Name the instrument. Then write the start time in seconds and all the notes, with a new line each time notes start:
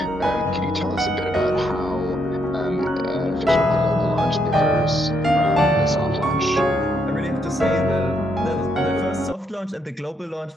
grand piano
Already playing: F#1 C#2 F#3 C#4 D#4 C#5 D#5 F#5 A#5
0.08 A#4
0.22 F#1 B4 D#5 G#5
0.45 F#2
0.64 D#3
0.84 B3
0.97 D#4 F#5
1.18 A#4
1.34 F#1 F#4 A#4 D#5
1.54 C#2
1.72 C#3
1.91 A#3
2.09 C#3
2.25 F#4
2.44 C#4
2.60 F#4
2.79 C#4 C#5 A#5
2.85 A#5 F#6
2.98 A#3
3.14 C#3
3.32 C#2
3.47 E1 G#4 B4 E5
3.68 B1
3.86 D#3
4.02 G#3
4.18 B3 G#5
4.35 G#4
4.53 D#2 D5 D#5 G5
4.72 A#2
4.91 D#3
5.10 A#3
5.24 D4 F5
5.43 G4
5.56 D2 D5 F#5 A5
5.76 A2
5.91 F#3
6.08 A2
6.22 C#4 C#6
6.41 F#4
6.56 C#2 F4 G#4 C#5
6.75 G#2
6.95 C#3
7.11 G#3
7.28 C4
7.45 F4
7.60 F#1 F#2 A#4 C#5 E5
7.80 F#3
7.99 C#3
8.18 G#3
8.37 A#3 G#5
8.59 F#4
8.76 C#4 A#4 C#5 F#5
8.96 G#4
9.18 C#4